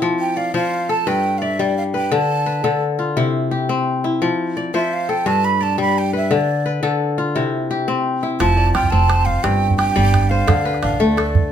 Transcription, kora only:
Already playing: C4 E4 G4
0.02 F3
0.37 D5
0.54 F3 C5
0.89 A4
1.07 G2 B4
1.42 D5
1.59 G3
1.94 B4
2.12 D3
2.46 B4
2.64 D3 A4
2.99 F4
3.17 C3 E4
3.51 G4
3.69 C4
4.04 E4
4.22 F3
4.57 D5
4.74 F3 C5
5.09 A4
5.26 G2 B4
5.61 D5
5.78 G3
6.13 B4
6.31 D3
6.66 B4
6.83 D3 A4
7.18 F4
7.36 C3 E4
7.71 G4
7.88 C4
8.23 E4
8.40 F3
8.57 D5
8.75 F4
8.92 C4
9.09 C5
9.44 G2
9.78 G4
9.96 G3 D5
10.31 C5
10.47 D3
10.65 B4
10.83 D4
11.00 A3
11.17 A4

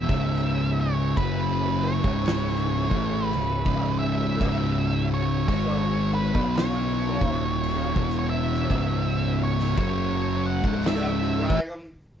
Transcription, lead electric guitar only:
Already playing: E5
0.81 C#5
1.17 B4
1.83 C#5
3.27 B4
3.99 E5
5.14 C#5
5.49 C#5
6.14 B4
6.56 C#5
8.19 C#5
8.30 E5
9.44 C#5
9.79 C#5
10.46 F#5
10.87 E5

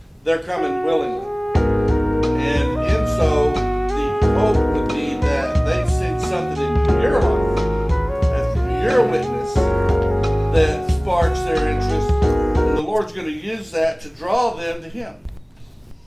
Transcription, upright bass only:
1.55 G#1
2.22 B1
2.89 A#1
3.55 G1
4.09 muted upright bass stroke
4.22 G#1
4.89 F#1
5.42 muted upright bass stroke
5.55 A#1
6.22 D#2
6.89 F#1
7.55 G#1
8.10 muted upright bass stroke
8.22 A#1
8.89 F1
9.43 muted upright bass stroke
9.56 F#1
10.23 G#1
10.75 muted upright bass stroke
10.89 F1
11.55 G1
12.09 muted upright bass stroke
12.22 G#1

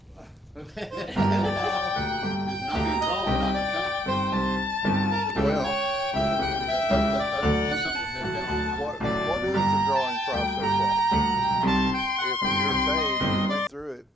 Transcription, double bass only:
1.16 G1
1.96 D2
2.22 G1
2.74 D2
3.27 C2
4.05 G1
4.32 C2
4.84 G1
5.36 C#2
6.14 C#2
6.39 C#2
6.91 C#2
7.44 D2
8.22 A1
8.48 D2
9.01 A1
9.27 F1
9.54 G1
10.33 D2
10.59 G1
11.12 D2
11.38 A#1
11.65 C2
12.43 G1
12.70 C2
13.22 G1

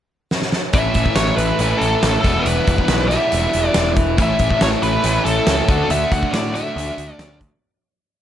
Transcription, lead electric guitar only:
0.74 E5
1.15 C#5
1.36 B4
1.78 A4
2.21 A4
2.40 A4 B4
3.08 E5
3.68 D5
4.23 E5
4.63 C#5
4.83 B4
5.25 A4
5.91 E5
6.12 F#5
6.31 D5
6.55 E5
7.14 D5

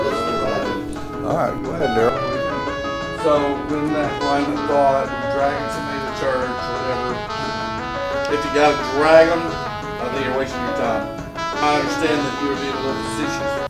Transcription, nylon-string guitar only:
0.10 G#3 C#4 E4
0.27 E3 G#3 C#4 E4
0.62 B2 D3 G#3 B3 E4
0.95 D3 G#3 B3 E4
1.13 D3 G#3 B3 E4
1.30 muted nylon-string guitar stroke
1.47 D3 G#3 B3 E4
1.64 D3 G#3 B3 E4
1.98 E3 G#3 C#4 E4
2.32 E3 G#3 C#4 E4
2.49 G#3 C#4 E4
2.67 muted nylon-string guitar stroke
2.84 G#3 C#4 E4
3.02 E3 G#3 C#4 E4
3.35 B2 D3 G#3 B3 E4
3.70 D3 G#3 B3 E4
3.86 D3 G#3 B3 E4
4.03 muted nylon-string guitar stroke
4.19 D3 G#3 B3 E4
4.36 D3 G#3 B3 E4
10.15 E3 C#4 E4
10.66 G#3 C#4 E4
10.83 muted nylon-string guitar stroke
11.01 G#3 C#4 E4
11.18 E3 G#3 C#4 E4
11.52 B2 D3 G#3 B3 E4
12.02 D3 G#3 B3 E4
12.20 muted nylon-string guitar stroke
12.37 D3 G#3 B3 E4
12.54 D3 G#3 B3 E4
12.88 E3 C#4 E4
13.39 G#3 C#4 E4
13.57 muted nylon-string guitar stroke

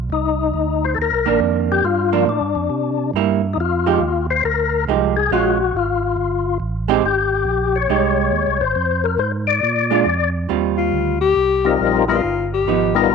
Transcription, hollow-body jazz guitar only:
1.26 D#3 A#3 D4
2.13 F3 A#3 D4
3.16 G3 A#3 E4
3.86 F3 G#3 D#4 G4
4.88 F3 G#3 D#4 G4
5.32 G#3 C#4 F4
6.88 G#3 C4 D#4 G4
7.90 G#3 D#4 G4
9.91 G#3 D4 F4
10.49 D#3 G3 C4 F4
12.68 F3 B3 D#4

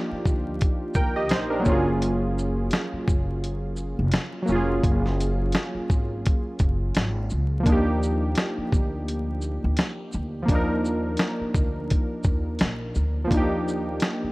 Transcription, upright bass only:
0.11 muted upright bass stroke
0.26 D2
0.96 D#2
1.31 A#1
1.66 F#1
2.93 muted upright bass stroke
3.08 F#1
3.99 F1
4.49 F1
4.84 F#1
5.75 muted upright bass stroke
5.91 G#1
6.60 F#1
6.96 G#1
7.32 C#2
7.67 D#2
8.58 muted upright bass stroke
8.73 D2
9.64 D2
10.14 D2
10.49 D#2
11.40 muted upright bass stroke
11.55 D2
12.25 D#2
12.61 A#1
12.96 D2
13.31 D#2
14.23 muted upright bass stroke

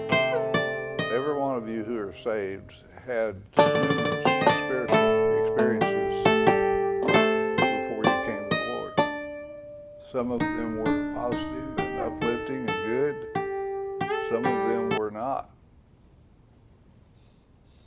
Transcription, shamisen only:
3.59 D4
4.25 C4
4.47 D4
4.92 A3
5.59 A3
5.82 G3
6.26 A3
6.48 G3
7.03 C3 D3
7.10 D#3 G3
7.15 A3
7.62 C4
8.07 C4
8.33 D4
8.99 D4

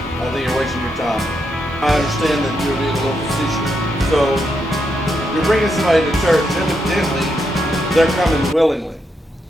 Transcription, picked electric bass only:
0.10 E1
0.45 E1
1.17 E1
1.52 E1
1.89 A1
2.23 A1
2.58 A1
3.29 A1
3.64 A1
4.00 C#2
4.36 C#2
4.71 C#2
5.42 C#2
5.77 E2
6.14 D2
6.49 D2
6.84 D2
7.54 D2
7.90 D#2
8.26 E1

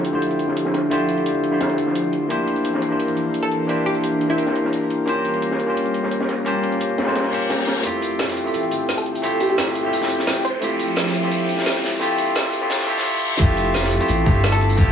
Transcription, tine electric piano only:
Already playing: D3 A3 E4 F4 G4 C5
0.12 D3 A3 E4 F4 G4 C5
0.89 D3 A3 E4 F4 G4 C5
1.50 D3 A3 E4 F4 G4 C5
2.28 A#3 D4 E4 G4 C5
2.89 A#3 D4 E4 G4 C5
3.67 A#3 D4 E4 G4 C5
4.28 A#3 D4 E4 G4 C5
5.06 A#3 C#4 F4 G4 C5
5.66 A#3 C#4 F4 G4 C5
6.44 A#3 C#4 F4 G4 C5
7.06 A#3 C#4 F4 G4 C5
7.31 A#3 C#4 F4 G4 C5
7.83 A3 C4 E4 F4 G4
8.44 A3 C4 E4 F4 G4
9.22 A3 C4 E4 F4 G4
9.83 A3 C4 E4 F4 G4
10.60 A3 C4 E4 F4 G4
11.21 A3 C4 E4 F4 G4
11.99 A3 C4 E4 F4 G4
12.61 A3 C4 E4 F4 G4
12.86 A3 C4 E4 F4 G4
13.38 A3 C4 E4 F4 G4
14.00 A3 C4 E4 F4 G4
14.25 A3 C4 E4 F4 G4
14.77 A3 C4 E4 F4 G4

